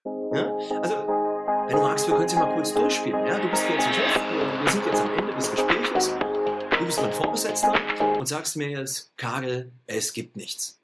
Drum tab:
CC |----------------|----------------|x---------------|----------------|
HH |----------------|----------------|-xox-xox-xox-xox|-xox-xox-xox-xox|
CP |----------------|----------------|----x-------xx--|----x-------xx--|
SD |----------------|----------------|----o-------o---|----o-------o---|
BD |----------------|----------------|o---o---o---o---|o---o---o---o---|